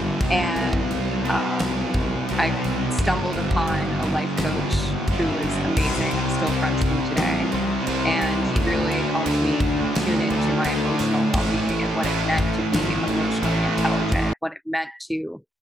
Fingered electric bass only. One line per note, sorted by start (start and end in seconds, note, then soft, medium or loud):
0.21 0.43 C2 medium
0.56 0.78 C2 medium
0.91 1.36 C2 medium
1.60 1.83 C2 medium
1.94 2.17 C2 medium
2.31 2.53 C2 medium
2.65 2.88 C2 medium
2.99 3.21 G1 medium
3.35 3.58 G1 medium
3.70 4.15 G1 medium
4.39 4.61 G1 medium
4.73 4.95 G1 medium
5.08 5.30 G1 medium
5.44 5.66 G1 medium
5.77 6.01 C2 medium
6.13 6.36 C2 medium
6.48 6.94 C2 loud
7.17 7.41 A1 medium
7.53 7.76 C2 medium
7.88 8.11 C2 loud
8.22 8.45 C2 medium
8.56 9.03 D2 medium
9.26 9.49 D2 medium
9.60 9.84 D2 medium
9.96 10.19 D2 medium
10.31 10.54 D2 medium
10.65 10.88 D2 medium
11.00 11.23 A2 medium
11.34 11.57 A1 medium
11.69 11.92 A1 medium
12.04 12.50 A1 loud
12.74 12.97 G1 medium
13.08 13.31 A1 medium
13.42 13.66 A1 loud
13.78 14.01 A1 medium
14.12 14.33 A1 loud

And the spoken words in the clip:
Mm. And um, I stumbled upon a life coach who was amazing. I'm still friends with him today. And he really helped me tune into my emotional well being and what it meant to be emotionally intelligent, what it meant to,